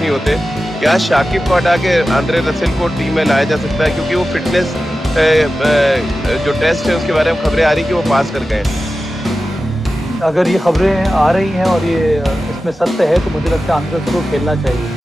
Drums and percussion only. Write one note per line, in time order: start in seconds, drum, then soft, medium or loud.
0.26 kick loud
0.26 crash medium
0.56 crash medium
0.85 snare loud
0.85 crash medium
1.16 crash medium
1.31 kick medium
1.46 kick loud
1.46 crash medium
1.76 crash medium
2.07 snare loud
2.07 crash medium
2.36 crash medium
2.66 kick loud
2.66 crash medium
2.97 crash medium
3.26 snare loud
3.26 crash medium
3.56 crash medium
3.71 kick medium
3.86 kick loud
3.86 crash medium
4.15 crash medium
4.45 snare loud
4.45 crash medium
4.75 crash medium
5.05 kick loud
5.05 crash loud
5.35 crash medium
5.64 snare loud
5.64 crash medium
5.95 crash medium
6.10 kick medium
6.25 kick loud
6.25 crash medium
6.55 crash medium
6.84 snare loud
6.84 crash medium
7.15 crash medium
7.45 kick loud
7.45 crash medium
7.76 crash medium
8.05 snare loud
8.05 crash medium
8.35 crash medium
8.50 kick medium
8.65 kick loud
8.65 crash loud
9.25 snare loud
9.25 open hi-hat medium
9.85 kick loud
9.85 open hi-hat medium
10.45 snare loud
10.45 open hi-hat medium
10.75 kick loud
11.05 kick loud
11.05 open hi-hat medium
11.65 snare loud
11.65 open hi-hat medium
12.26 kick loud
12.26 open hi-hat medium
12.86 snare loud
12.86 open hi-hat medium
13.16 kick loud
13.16 snare soft
13.46 kick loud
13.46 open hi-hat medium
14.06 snare loud
14.06 open hi-hat medium
14.67 kick loud
14.67 open hi-hat medium
14.83 snare soft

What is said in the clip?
नहीं होते क्या शाकिब को हटा के आंद्रे रसेल को टीम में लाया जा सकता है? क्योंकि वो फिटनेस जो टेस्ट है उसके बारे में खबरें आ रही कि वो पास कर गए अगर ये खबरें आ रही हैं और ये इसमें सत्य है तो मुझे लगता है आंध्र को खेलना चाहिए।